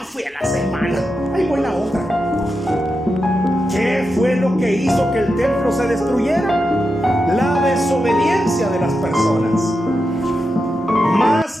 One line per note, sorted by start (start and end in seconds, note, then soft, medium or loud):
0.41 2.67 C#2 soft
0.41 0.98 D#5 medium
0.81 1.41 F3 soft
0.97 2.13 C#5 soft
1.18 1.79 C#4 soft
1.57 2.18 G#4 soft
1.93 2.55 F3 soft
2.10 2.68 F5 medium
2.32 2.70 G#2 soft
2.67 4.87 D#2 soft
2.67 3.24 F#5 medium
3.07 3.65 F#3 soft
3.23 4.34 G#5 medium
3.44 4.02 C4 soft
3.81 4.40 G#4 soft
4.16 4.76 F#3 soft
4.54 4.91 D#3 soft
4.87 7.00 C#2 soft
4.87 5.45 F5 medium
5.28 5.86 F3 soft
5.44 6.53 C#5 medium
5.63 6.21 C#4 soft
6.00 6.57 G#4 soft
6.37 6.93 F3 soft
6.49 7.04 F5 medium
6.71 7.06 G#2 soft
7.04 9.12 F2 soft
7.04 7.57 F#5 medium
7.41 7.97 F3 soft
7.55 8.09 G#5 medium
7.76 8.32 C#4 soft
8.09 8.67 G#4 soft
8.09 9.15 A#5 medium
8.46 9.02 F3 soft
8.81 9.16 C#3 soft
9.13 11.18 A2 medium
9.13 10.88 C6 medium
9.53 10.09 F3 soft
9.87 10.42 C4 soft
10.22 10.76 F4 soft
10.56 11.09 F3 soft
10.88 11.22 A3 soft
10.88 10.97 C#6 medium
10.95 11.05 C6 medium
11.04 11.13 A#5 medium
11.15 11.23 C6 medium
11.21 11.42 A2 soft
11.21 11.42 A5 medium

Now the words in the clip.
fui a la semana. Ahí voy la otra. ¿Qué fue lo que hizo que el templo se destruyera? La desobediencia de las personas. Más